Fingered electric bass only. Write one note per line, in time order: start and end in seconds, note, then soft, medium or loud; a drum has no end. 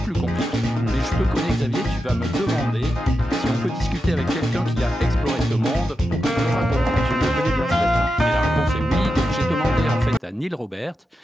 0.16 0.37 F2 medium
0.53 0.84 A#2 medium
0.88 1.00 A#1 medium
1.12 1.34 A#1 medium
1.49 1.71 A#2 medium
1.85 1.97 G#1 medium
2.09 2.31 F2 medium
2.46 2.78 A#2 medium
2.82 2.94 A#1 medium
3.07 3.28 A#1 medium
3.44 3.66 A#2 medium
3.80 3.92 G#1 medium
4.04 4.26 F2 medium
4.42 4.73 A#2 medium
4.77 4.89 A#1 medium
5.02 5.23 A#1 medium
5.39 5.61 A#2 medium
5.74 5.86 G#1 medium
5.99 6.21 F2 medium
6.37 6.68 A#2 medium
6.72 6.84 A#1 medium
6.97 7.08 A#1 medium
7.10 muted fingered electric bass stroke soft
7.21 7.33 D2 medium
7.47 7.58 G#1 medium
7.71 7.82 F2 loud
7.84 8.05 A#1 medium
8.09 muted fingered electric bass stroke soft
8.18 8.30 A#2 medium
8.32 8.42 A#1 medium
8.44 8.86 D#2 medium
8.92 9.03 A#1 medium
9.16 9.27 G#1 medium
9.41 9.52 F2 medium
9.64 9.76 A#1 medium
9.77 10.17 A#2 medium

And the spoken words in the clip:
plus compliqué. Hmm. Mais je te connais, Xavier, tu vas me demander si on peut discuter avec quelqu'un qui a exploré ce monde pour qu'il nous raconte. Tu me connais bien, Sébastien. Et la réponse est oui. Donc, j'ai demandé en fait à Neil Robert,